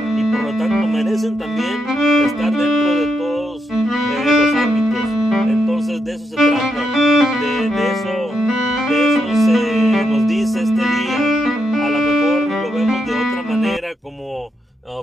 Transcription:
0.02 0.34 A3 medium
0.33 0.43 B3 medium
0.42 0.72 A3 medium
0.70 0.83 G3 medium
0.81 1.19 A3 medium
1.40 1.60 A3 medium
1.59 1.86 B3 medium
1.87 1.95 C4 medium
1.97 2.26 D4 medium
2.24 2.34 B3 medium
2.35 2.52 A3 medium
2.55 3.27 D4 medium
3.69 3.87 A3 medium
3.88 4.18 B3 loud
4.17 4.25 C4 loud
4.25 4.52 D4 loud
4.55 4.65 B3 medium
4.64 4.93 A3 medium
4.93 5.04 B3 medium
5.03 5.33 A3 loud
5.32 5.43 G3 medium
5.42 5.80 A3 medium
6.37 6.54 D4 loud
6.55 6.73 C4 loud
6.74 6.95 B3 loud
6.93 7.22 D4 loud
7.21 7.34 C4 loud
7.33 7.60 B3 loud
7.59 7.71 A3 medium
7.72 8.07 G3 medium
8.29 8.50 A3 medium
8.49 8.78 B3 loud
8.77 8.89 C4 medium
8.87 9.17 D4 loud
9.16 9.25 B3 medium
9.26 9.56 A3 loud
9.54 9.63 B3 medium
9.65 9.94 A3 loud
9.93 10.03 G3 medium
10.01 10.39 A3 medium
10.53 10.60 B3 medium
10.59 10.78 A3 medium
10.79 11.05 B3 loud
11.07 11.19 C4 medium
11.17 11.47 D4 loud
11.46 11.57 B3 medium
11.56 11.75 A3 medium
11.73 12.49 D4 medium
12.49 12.67 G3 medium
12.68 12.90 A3 medium
12.88 13.07 C4 medium
13.07 13.43 B3 medium
13.44 13.66 A3 medium
13.65 13.77 G3 medium

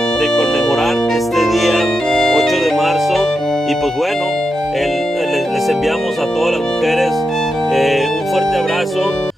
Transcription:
0.00 1.30 A#2 medium
0.00 0.18 A#3 medium
0.00 1.07 D5 medium
0.16 0.41 D4 medium
0.40 0.65 C4 medium
0.63 1.34 A#3 medium
1.09 1.17 A#4 medium
1.32 2.03 A2 medium
1.32 2.02 F4 medium
1.32 1.55 C5 medium
1.55 1.81 D5 medium
1.79 2.01 D#5 medium
2.01 2.69 C3 medium
2.01 2.70 D#4 medium
2.01 2.48 F5 loud
2.47 2.71 D#5 medium
2.70 3.38 D3 medium
2.70 3.38 D4 medium
2.70 3.17 G5 medium
3.15 3.38 D5 medium
3.38 3.85 D3 medium
3.38 3.86 D4 medium
3.38 4.08 F#5 medium
4.09 4.80 D3 medium
4.09 4.75 D4 medium
4.09 4.52 F5 medium
4.54 4.77 G5 medium
4.78 5.47 F3 soft
4.78 5.49 D4 medium
4.78 5.23 F5 medium
5.24 5.47 A5 medium
5.47 6.15 G3 medium
5.47 6.16 A#3 medium
5.47 5.92 G5 medium
5.94 6.18 D#5 medium
6.16 6.86 F3 soft
6.16 6.84 A#3 medium
6.16 6.61 D5 medium
6.62 6.83 D5 medium
6.84 8.23 D#3 medium
6.84 7.52 A#3 medium
6.84 7.29 G5 medium
7.31 7.53 A5 medium
7.53 7.89 A#3 medium
7.53 7.99 G5 medium
7.88 8.23 A3 medium
8.00 8.22 A5 medium
8.22 8.90 D3 medium
8.22 8.92 G3 medium
8.22 8.67 G5 medium
8.67 8.75 D#5 medium
8.90 9.30 D3 medium
8.90 9.30 F#3 medium
8.90 9.30 D5 medium

